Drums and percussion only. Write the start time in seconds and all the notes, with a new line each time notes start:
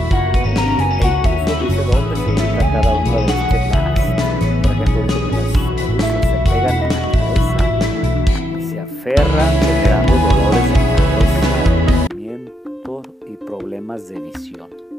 0.11 kick, closed hi-hat
0.34 kick, closed hi-hat
0.56 snare, closed hi-hat
0.79 closed hi-hat
1.02 kick, closed hi-hat
1.24 kick, closed hi-hat
1.47 snare, closed hi-hat
1.70 open hi-hat
1.92 kick, closed hi-hat
2.15 closed hi-hat
2.37 snare, closed hi-hat
2.60 kick, closed hi-hat
2.83 kick, closed hi-hat
3.05 closed hi-hat
3.28 snare, closed hi-hat
3.51 kick, open hi-hat
3.73 kick, closed hi-hat
3.96 kick, closed hi-hat
4.18 snare, closed hi-hat
4.41 snare, closed hi-hat
4.64 kick, closed hi-hat
4.86 kick, closed hi-hat
5.09 snare, closed hi-hat
5.32 open hi-hat
5.55 kick, closed hi-hat
5.78 closed hi-hat
5.99 snare, closed hi-hat
6.22 kick, closed hi-hat
6.46 kick, closed hi-hat
6.68 closed hi-hat
6.90 snare, closed hi-hat
7.13 kick, open hi-hat
7.36 kick, closed hi-hat
7.59 kick, closed hi-hat
7.81 snare, closed hi-hat
8.04 closed hi-hat
8.27 kick, crash
9.17 kick, crash
9.40 hi-hat pedal, open hi-hat
9.62 snare, hi-hat pedal, open hi-hat
9.85 kick, snare, hi-hat pedal, open hi-hat
10.08 kick, hi-hat pedal, open hi-hat
10.30 kick, hi-hat pedal, open hi-hat
10.52 snare, hi-hat pedal, open hi-hat
10.75 kick, hi-hat pedal, open hi-hat
10.97 kick, hi-hat pedal, open hi-hat
11.20 kick, hi-hat pedal, open hi-hat
11.43 snare, hi-hat pedal, open hi-hat
11.65 kick, hi-hat pedal, open hi-hat
11.88 kick, hi-hat pedal, open hi-hat